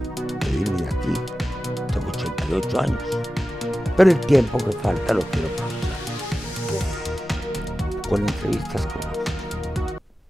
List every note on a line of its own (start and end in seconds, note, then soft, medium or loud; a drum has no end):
0.00 0.14 B2 loud
0.00 2.83 B2 medium
0.00 2.84 D#3 medium
0.00 2.83 F#3 medium
0.00 0.14 B3 medium
0.00 0.14 D#4 medium
0.00 0.87 D#4 medium
0.00 0.14 F#4 medium
0.00 2.83 F#4 medium
0.00 0.14 B4 loud
0.04 closed hi-hat soft
0.17 0.37 B2 medium
0.17 0.31 B2 medium
0.17 0.31 B3 medium
0.17 0.31 D#4 medium
0.17 0.49 F#4 loud
0.17 0.31 F#4 medium
0.17 0.31 D5 medium
0.17 closed hi-hat medium
0.29 closed hi-hat soft
0.41 0.52 B1 loud
0.41 kick loud
0.41 snare loud
0.41 closed hi-hat medium
0.54 0.86 F#4 loud
0.54 closed hi-hat soft
0.66 0.76 B2 medium
0.66 closed hi-hat medium
0.78 closed hi-hat soft
0.90 1.01 B1 loud
0.90 2.11 B2 medium
0.90 2.11 B3 medium
0.90 2.11 D#4 medium
0.90 2.11 F#4 medium
0.90 2.11 B4 loud
0.90 1.34 B4 loud
0.90 6.77 D5 medium
0.90 kick loud
0.90 closed hi-hat soft
1.03 closed hi-hat soft
1.15 1.25 B2 medium
1.15 closed hi-hat medium
1.28 closed hi-hat medium
1.40 1.50 B1 medium
1.40 1.83 B4 loud
1.40 kick loud
1.40 snare loud
1.40 closed hi-hat medium
1.52 closed hi-hat soft
1.64 1.74 B2 medium
1.64 closed hi-hat medium
1.77 1.87 B2 medium
1.77 closed hi-hat medium
1.89 1.99 B1 medium
1.89 2.11 G#4 medium
1.89 kick loud
1.89 closed hi-hat medium
2.01 closed hi-hat soft
2.14 2.28 B2 medium
2.14 2.24 B2 medium
2.14 2.28 B3 medium
2.14 2.28 D#4 medium
2.14 2.28 F#4 medium
2.14 2.46 B4 loud
2.14 2.28 D5 medium
2.14 closed hi-hat medium
2.26 closed hi-hat medium
2.38 2.58 B1 medium
2.38 kick loud
2.38 snare loud
2.38 closed hi-hat medium
2.51 2.83 A#4 loud
2.51 closed hi-hat soft
2.63 2.83 B2 medium
2.63 closed hi-hat medium
2.75 closed hi-hat soft
2.87 2.97 A#1 loud
2.87 6.77 A#2 medium
2.87 4.07 A#2 loud
2.87 6.77 D3 medium
2.87 6.77 F3 medium
2.87 4.07 A#3 medium
2.87 4.07 D4 medium
2.87 6.77 F4 medium
2.87 4.07 F4 medium
2.87 4.07 A#4 loud
2.87 3.31 A#4 loud
2.87 kick loud
2.87 closed hi-hat medium
2.87 riser medium
3.00 closed hi-hat soft
3.12 3.22 A#2 medium
3.12 closed hi-hat medium
3.24 closed hi-hat medium
3.37 3.47 A#1 medium
3.37 3.80 A#4 loud
3.37 kick loud
3.37 snare loud
3.37 closed hi-hat medium
3.49 closed hi-hat soft
3.61 3.71 A#2 medium
3.61 snare soft
3.61 closed hi-hat medium
3.73 3.84 A#2 medium
3.73 closed hi-hat medium
3.86 3.96 A#1 medium
3.86 4.07 F#4 medium
3.86 kick loud
3.86 closed hi-hat medium
3.98 closed hi-hat soft
4.10 4.30 A#2 loud
4.10 4.25 A#2 medium
4.10 4.25 A#3 medium
4.10 4.25 D4 medium
4.10 4.25 F4 medium
4.10 4.43 A#4 loud
4.10 4.25 D5 medium
4.10 closed hi-hat medium
4.23 closed hi-hat medium
4.35 4.45 A#1 loud
4.35 kick loud
4.35 snare loud
4.35 closed hi-hat medium
4.47 4.80 G#4 loud
4.47 closed hi-hat soft
4.59 4.70 A#2 medium
4.59 closed hi-hat loud
4.72 closed hi-hat medium
4.84 4.94 A#1 loud
4.84 6.04 A#2 loud
4.84 6.04 A#3 medium
4.84 6.04 D4 medium
4.84 6.04 F4 medium
4.84 6.04 A#4 loud
4.84 5.28 A#4 loud
4.84 kick loud
4.84 closed hi-hat medium
4.96 kick medium
4.96 closed hi-hat soft
5.09 5.19 A#2 medium
5.09 closed hi-hat medium
5.21 closed hi-hat medium
5.33 5.43 A#1 medium
5.33 5.77 A#4 medium
5.33 kick loud
5.33 snare loud
5.33 closed hi-hat medium
5.46 closed hi-hat soft
5.58 5.68 A#2 medium
5.58 closed hi-hat medium
5.70 5.80 A#2 medium
5.70 closed hi-hat medium
5.82 5.93 A#1 medium
5.82 6.04 F#4 medium
5.82 kick loud
5.82 closed hi-hat medium
5.95 closed hi-hat soft
6.07 6.21 A#2 medium
6.07 6.17 A#2 medium
6.07 6.21 A#3 medium
6.07 6.21 D4 medium
6.07 6.21 F4 medium
6.07 6.40 G#4 loud
6.07 6.21 D5 medium
6.07 closed hi-hat loud
6.19 closed hi-hat medium
6.32 6.52 A#1 loud
6.32 kick loud
6.32 snare loud
6.32 closed hi-hat medium
6.32 high tom medium
6.44 6.77 A#4 medium
6.44 closed hi-hat soft
6.44 high tom medium
6.56 6.66 A#2 loud
6.56 closed hi-hat loud
6.69 closed hi-hat medium
6.69 mid tom medium
6.81 6.91 D#2 loud
6.81 8.01 D#3 loud
6.81 9.98 D#3 medium
6.81 9.98 F#3 medium
6.81 9.98 A#3 medium
6.81 8.01 F4 medium
6.81 8.01 F#4 medium
6.81 8.01 A#4 medium
6.81 7.24 A#4 loud
6.81 8.01 D#5 loud
6.81 9.98 F5 medium
6.81 kick loud
6.81 closed hi-hat medium
6.81 crash loud
6.93 closed hi-hat soft
7.05 7.16 D#1 medium
7.05 closed hi-hat loud
7.18 closed hi-hat soft
7.30 7.40 D#2 medium
7.30 7.73 A#4 loud
7.30 kick loud
7.30 snare loud
7.30 clap medium
7.30 closed hi-hat medium
7.42 closed hi-hat soft
7.55 7.65 D#1 medium
7.55 snare soft
7.55 closed hi-hat loud
7.67 7.77 D#1 medium
7.67 closed hi-hat soft
7.79 7.89 D#2 medium
7.79 8.01 F#4 medium
7.79 kick loud
7.79 closed hi-hat medium
7.92 closed hi-hat soft
8.04 8.24 D#1 medium
8.04 8.18 D#3 medium
8.04 8.18 F4 medium
8.04 8.18 F#4 medium
8.04 8.18 A#4 medium
8.04 8.36 A#4 loud
8.04 8.18 F5 medium
8.04 closed hi-hat medium
8.16 closed hi-hat soft
8.28 8.38 D#2 loud
8.28 kick loud
8.28 snare loud
8.28 clap medium
8.28 closed hi-hat medium
8.41 8.73 G#4 loud
8.41 closed hi-hat soft
8.53 8.63 D#1 medium
8.53 closed hi-hat loud
8.65 closed hi-hat soft
8.77 8.88 D#2 loud
8.77 9.98 D#3 loud
8.77 9.98 F4 medium
8.77 9.98 F#4 medium
8.77 9.21 A#4 loud
8.77 9.98 A#4 medium
8.77 9.98 D#5 loud
8.77 kick loud
8.77 closed hi-hat medium
8.90 closed hi-hat soft
9.02 9.12 D#1 medium
9.02 closed hi-hat medium
9.14 closed hi-hat soft
9.27 9.37 D#2 medium
9.27 9.70 A#4 loud
9.27 kick loud
9.27 snare loud
9.27 clap loud
9.27 closed hi-hat medium
9.39 closed hi-hat soft
9.51 9.62 D#1 medium
9.51 closed hi-hat medium
9.63 9.74 D#1 medium
9.63 closed hi-hat soft
9.76 9.86 D#2 medium
9.76 9.98 F#4 medium
9.76 kick loud
9.76 closed hi-hat medium
9.88 closed hi-hat soft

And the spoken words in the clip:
de irme de aquí. Tengo 88 años. Pero el tiempo que falta lo quiero aprovechar bien. ¿Cómo? Con entrevistas como esta.